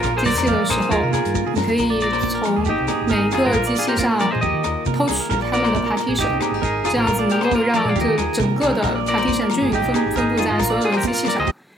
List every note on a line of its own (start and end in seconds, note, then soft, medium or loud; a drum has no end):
0.00 0.13 F4 medium
0.00 0.14 A#4 medium
0.00 0.24 A#4 medium
0.00 muted conga soft
0.00 low agogo medium
0.00 shekere medium
0.04 0.37 A#1 medium
0.04 0.92 A#2 medium
0.04 kick medium
0.04 cross-stick medium
0.04 closed hi-hat soft
0.17 0.25 G#4 medium
0.17 0.26 C5 medium
0.25 0.39 G#3 medium
0.25 0.66 A#4 medium
0.25 0.46 C5 medium
0.25 0.70 D5 loud
0.25 closed hi-hat soft
0.25 muted conga soft
0.25 low conga medium
0.25 shekere medium
0.37 0.54 F2 medium
0.37 0.92 A#3 medium
0.37 cross-stick medium
0.37 closed hi-hat soft
0.37 low agogo medium
0.37 shekere soft
0.47 0.90 F3 medium
0.47 0.69 F5 medium
0.47 kick medium
0.47 closed hi-hat soft
0.47 high conga medium
0.47 shekere medium
0.69 0.78 A#1 medium
0.69 0.89 D4 medium
0.69 0.90 G#4 medium
0.69 0.90 A#4 medium
0.69 0.90 C5 medium
0.69 cross-stick medium
0.69 closed hi-hat soft
0.69 low agogo medium
0.69 shekere medium
0.81 closed hi-hat soft
0.81 shekere soft
0.90 1.00 D#2 loud
0.90 1.79 D#3 medium
0.90 1.53 F4 medium
0.90 1.02 G#4 medium
0.90 1.53 A#4 medium
0.90 kick medium
0.90 closed hi-hat soft
0.90 muted conga soft
0.90 low conga medium
0.90 shekere medium
1.03 1.20 C3 medium
1.03 1.13 A#4 medium
1.11 1.34 G#4 medium
1.11 muted steel-string acoustic guitar stroke medium
1.11 cross-stick medium
1.11 closed hi-hat soft
1.11 high conga medium
1.11 low agogo medium
1.11 shekere medium
1.25 1.42 G2 medium
1.25 closed hi-hat medium
1.25 shekere soft
1.34 1.77 A#3 medium
1.34 1.46 A#4 medium
1.34 kick loud
1.34 high tom soft
1.34 high conga medium
1.34 shekere medium
1.45 1.56 G#4 medium
1.45 mid tom soft
1.45 high conga medium
1.56 1.66 G2 medium
1.56 1.80 F4 medium
1.56 1.78 A#4 medium
1.56 snare medium
1.56 low conga medium
1.56 low agogo medium
1.56 shekere loud
1.67 floor tom medium
1.67 low conga medium
1.67 shekere soft
1.78 2.38 A#1 medium
1.78 2.67 A#2 medium
1.78 2.68 A#3 medium
1.78 2.65 D4 medium
1.78 2.02 F4 medium
1.78 muted clean electric guitar stroke medium
1.78 kick medium
1.78 cross-stick medium
1.78 muted conga soft
1.78 low agogo medium
1.78 shekere medium
1.90 2.11 D5 medium
2.00 2.68 F4 medium
2.00 2.43 A#4 medium
2.00 2.43 D5 medium
2.00 closed hi-hat soft
2.00 shekere medium
2.12 2.33 C5 medium
2.12 cross-stick medium
2.12 low agogo medium
2.22 kick medium
2.22 muted conga soft
2.22 high conga medium
2.22 shekere medium
2.35 2.56 A#4 medium
2.44 2.65 F3 medium
2.44 cross-stick medium
2.44 closed hi-hat soft
2.44 low agogo medium
2.44 shekere medium
2.56 2.65 D#2 medium
2.56 2.65 G#4 medium
2.65 2.75 G#1 medium
2.65 3.53 G#2 medium
2.65 3.54 C4 medium
2.65 3.09 D#4 medium
2.65 2.87 G4 medium
2.65 kick medium
2.65 muted conga soft
2.65 shekere medium
2.69 2.89 D#4 medium
2.69 3.10 G4 medium
2.80 2.88 C2 medium
2.88 3.53 D#4 medium
2.88 3.09 G#4 medium
2.88 cross-stick medium
2.88 closed hi-hat soft
2.88 high conga medium
2.88 low agogo medium
2.88 shekere medium
3.01 3.09 G#1 medium
3.08 3.35 G#1 medium
3.08 3.31 A#4 medium
3.08 kick medium
3.08 high conga medium
3.08 shekere medium
3.13 3.33 D#4 soft
3.13 3.33 G#4 medium
3.31 3.43 F1 medium
3.31 3.55 D#3 medium
3.31 3.44 F4 medium
3.31 3.44 G#4 medium
3.31 3.46 G#4 medium
3.31 cross-stick medium
3.31 closed hi-hat soft
3.31 low agogo medium
3.31 shekere medium
3.45 3.57 G#2 medium
3.45 3.75 F4 medium
3.45 3.76 A#4 medium
3.45 3.55 C5 medium
3.53 3.72 A#1 medium
3.53 4.44 A#2 medium
3.53 5.08 A#3 medium
3.53 3.66 A#4 medium
3.53 kick medium
3.53 cross-stick medium
3.53 low agogo medium
3.53 shekere medium
3.58 4.42 D4 medium
3.58 3.77 F4 medium
3.67 3.88 D5 medium
3.75 4.42 F4 medium
3.75 3.88 F4 medium
3.75 3.89 G#4 medium
3.75 closed hi-hat soft
3.75 shekere medium
3.87 3.98 G4 medium
3.87 3.97 A#4 medium
3.87 4.10 C5 medium
3.87 cross-stick medium
3.87 low agogo medium
3.97 4.05 F4 medium
3.97 4.04 A#4 medium
3.97 kick medium
3.97 muted conga soft
3.97 high conga medium
3.97 shekere medium
4.11 4.32 A#4 medium
4.19 4.41 F3 medium
4.19 4.31 A#4 medium
4.19 4.31 D5 medium
4.19 cross-stick medium
4.19 closed hi-hat soft
4.19 low conga medium
4.19 low agogo medium
4.19 shekere medium
4.31 4.42 G#4 medium
4.31 4.42 C5 medium
4.31 4.40 D#5 medium
4.35 4.42 A#2 medium
4.41 4.52 D#2 loud
4.41 5.31 D#3 medium
4.41 5.29 D#4 medium
4.41 4.65 F4 medium
4.41 4.64 G4 medium
4.41 4.84 A#4 medium
4.41 4.83 D#5 medium
4.41 kick medium
4.41 muted conga soft
4.41 high conga medium
4.41 shekere medium
4.54 4.62 D#3 medium
4.64 4.74 D#2 medium
4.64 5.30 F4 medium
4.64 muted clean electric guitar stroke medium
4.64 cross-stick medium
4.64 closed hi-hat soft
4.64 muted conga soft
4.64 low agogo medium
4.64 shekere medium
4.86 5.03 C3 medium
4.86 5.08 A#4 medium
4.86 kick medium
4.86 high conga medium
4.86 shekere medium
5.08 5.18 C2 medium
5.08 5.30 A#3 medium
5.08 5.20 G#4 medium
5.08 cross-stick medium
5.08 closed hi-hat medium
5.08 low agogo medium
5.08 shekere medium
5.20 5.29 A#4 medium
5.30 5.90 A#1 medium
5.30 5.73 A#2 medium
5.30 6.20 A#3 medium
5.30 6.17 D4 medium
5.30 5.52 F4 medium
5.30 5.42 A#4 medium
5.30 kick medium
5.30 cross-stick medium
5.30 muted conga soft
5.30 low agogo medium
5.30 shekere loud
5.42 5.64 D5 medium
5.53 6.19 F4 medium
5.53 5.95 A#4 medium
5.53 5.94 D5 medium
5.53 closed hi-hat soft
5.53 shekere medium
5.64 5.86 C5 medium
5.64 cross-stick medium
5.64 low agogo medium
5.74 5.96 C3 medium
5.74 kick medium
5.74 muted conga soft
5.74 high conga medium
5.74 shekere medium
5.86 6.08 A#4 medium
5.97 6.19 A#2 medium
5.97 cross-stick medium
5.97 closed hi-hat soft
5.97 low agogo medium
5.97 shekere medium
6.08 6.17 A#1 medium
6.08 6.18 G#4 medium
6.18 6.28 G#1 medium
6.18 7.05 G#2 medium
6.18 6.40 C4 medium
6.18 6.61 D#4 medium
6.18 6.41 D#4 medium
6.18 6.40 G4 medium
6.18 6.64 G4 medium
6.18 kick medium
6.18 shekere medium
6.29 6.38 C2 medium
6.40 6.54 C4 medium
6.40 6.62 G#4 medium
6.40 cross-stick medium
6.40 closed hi-hat soft
6.40 muted conga soft
6.40 high conga medium
6.40 low agogo medium
6.40 shekere medium
6.51 6.60 G#1 medium
6.51 7.08 D#4 medium
6.62 6.84 G#1 medium
6.62 6.84 D#4 soft
6.62 6.85 G#4 medium
6.62 6.84 A#4 medium
6.62 kick medium
6.62 high conga medium
6.62 shekere medium
6.84 6.94 F1 medium
6.84 7.08 D#3 medium
6.84 6.91 F4 medium
6.84 6.96 G#4 medium
6.84 6.92 G#4 medium
6.84 cross-stick medium
6.84 closed hi-hat soft
6.84 low agogo medium
6.84 shekere medium
6.96 7.07 A1 medium
6.96 7.28 F4 medium
6.96 7.07 C5 medium
7.00 7.30 A#4 medium
7.07 7.24 A#1 medium
7.07 7.96 A#2 medium
7.07 8.68 A#3 medium
7.07 7.94 D4 medium
7.07 7.30 F4 medium
7.07 7.19 A#4 medium
7.07 kick medium
7.07 cross-stick medium
7.07 muted conga soft
7.07 low agogo medium
7.07 shekere medium
7.19 7.40 D5 medium
7.30 7.97 F4 medium
7.30 7.42 G4 medium
7.30 7.42 A#4 medium
7.30 closed hi-hat soft
7.30 shekere medium
7.41 7.53 G#4 medium
7.41 7.62 C5 medium
7.41 7.54 C5 medium
7.41 cross-stick medium
7.41 low agogo medium
7.51 7.74 F4 medium
7.51 kick medium
7.51 muted conga soft
7.51 high conga medium
7.51 shekere medium
7.56 7.76 A#4 medium
7.64 7.85 A#4 medium
7.74 7.93 F3 medium
7.74 7.86 A#4 medium
7.74 7.89 D5 medium
7.74 cross-stick medium
7.74 closed hi-hat soft
7.74 low conga medium
7.74 low agogo medium
7.74 shekere medium
7.85 7.93 A#2 medium
7.85 7.95 G#4 medium
7.85 7.97 D5 medium
7.89 8.01 F5 medium
7.96 8.05 D#2 medium
7.96 8.85 D#3 medium
7.96 8.18 F4 medium
7.96 8.17 G4 medium
7.96 muted steel-string acoustic guitar stroke medium
7.96 kick medium
7.96 muted conga soft
7.96 high conga medium
7.96 shekere medium
8.01 8.40 A#4 medium
8.01 8.43 D#5 medium
8.09 8.16 D#3 medium
8.18 8.27 D#2 medium
8.18 8.85 F4 medium
8.18 8.39 G#4 medium
8.18 cross-stick medium
8.18 closed hi-hat soft
8.18 muted conga soft
8.18 low agogo medium
8.18 shekere medium
8.40 8.57 C3 medium
8.40 8.63 D3 medium
8.40 8.61 A#4 medium
8.40 kick medium
8.40 high conga medium
8.40 shekere medium
8.61 8.71 C2 medium
8.61 8.85 C3 medium
8.61 8.73 G#4 medium
8.61 cross-stick medium
8.61 closed hi-hat medium
8.61 low agogo medium
8.61 shekere medium
8.73 8.83 A#4 medium
8.83 9.43 A#1 medium
8.83 8.95 A#4 medium
8.83 kick medium
8.83 cross-stick medium
8.83 muted conga soft
8.83 low agogo medium
8.83 shekere medium
8.87 9.74 A#2 medium
8.87 9.73 A#3 medium
8.87 9.72 D4 soft
8.87 9.08 F4 medium
8.96 9.17 D5 medium
9.06 9.74 F4 medium
9.06 9.49 A#4 medium
9.06 9.48 D5 loud
9.06 closed hi-hat soft
9.06 shekere medium
9.18 9.39 C5 medium
9.18 cross-stick medium
9.18 low agogo medium
9.28 kick medium
9.28 muted conga soft
9.28 high conga medium
9.28 shekere medium
9.41 9.61 A#4 medium
9.50 9.71 F3 medium
9.50 cross-stick medium
9.50 closed hi-hat soft
9.50 low agogo medium
9.50 shekere medium
9.62 9.69 G1 medium
9.62 9.72 G#4 medium
9.72 9.81 G#1 loud
9.72 10.58 G#2 medium
9.72 10.59 C4 soft
9.72 10.14 D#4 soft
9.72 9.95 D#4 medium
9.72 9.93 G4 medium
9.72 10.15 G4 medium
9.72 kick medium
9.72 muted conga soft
9.72 shekere medium
9.84 9.92 C2 medium
9.94 10.59 D#4 medium
9.94 10.16 G#4 medium
9.94 cross-stick medium
9.94 closed hi-hat soft
9.94 muted conga soft
9.94 high conga medium
9.94 low agogo medium
9.94 shekere medium
10.06 10.14 G#1 medium
10.15 10.38 G#1 medium
10.15 10.37 D#4 medium
10.15 10.38 G#4 medium
10.15 10.37 A#4 medium
10.15 kick medium
10.15 high conga medium
10.15 shekere loud
10.38 10.47 F1 medium
10.38 10.61 D#3 medium
10.38 10.49 D#4 medium
10.38 10.45 F4 medium
10.38 10.44 G#4 medium
10.38 cross-stick medium
10.38 closed hi-hat soft
10.38 low agogo medium
10.38 shekere medium
10.49 10.62 G#2 medium
10.49 10.81 F4 medium
10.49 10.83 A#4 medium
10.49 10.59 D#5 medium
10.59 10.77 A#1 medium
10.59 11.49 A#2 medium
10.59 11.47 D4 medium
10.59 10.71 A#4 medium
10.59 muted steel-string acoustic guitar stroke medium
10.59 kick medium
10.59 cross-stick medium
10.59 muted conga soft
10.59 low agogo medium
10.59 shekere loud
10.64 10.82 F4 medium
10.70 10.92 D5 medium
10.81 11.49 F4 medium
10.81 10.94 F4 medium
10.81 10.96 G#4 medium
10.81 closed hi-hat soft
10.81 shekere medium
10.92 11.14 C5 medium
10.92 cross-stick medium
10.92 low agogo medium
10.97 11.05 G4 medium
10.97 11.06 A#4 medium
11.03 kick medium
11.03 muted conga soft
11.03 high conga loud
11.03 shekere medium
11.08 11.27 F4 medium
11.08 11.27 A#4 medium
11.14 11.36 A#4 medium
11.25 11.39 D5 medium
11.25 muted steel-string acoustic guitar stroke medium
11.25 cross-stick medium
11.25 closed hi-hat soft
11.25 low conga medium
11.25 low agogo medium
11.25 shekere medium
11.29 11.39 A#4 medium
11.36 11.46 D2 medium
11.36 11.47 G#4 medium
11.36 11.50 D#5 loud
11.41 11.49 C5 medium
11.47 11.52 D#2 loud
11.47 11.52 D#3 medium
11.47 11.52 G4 medium
11.47 kick medium
11.47 muted conga soft
11.47 high conga medium
11.47 shekere medium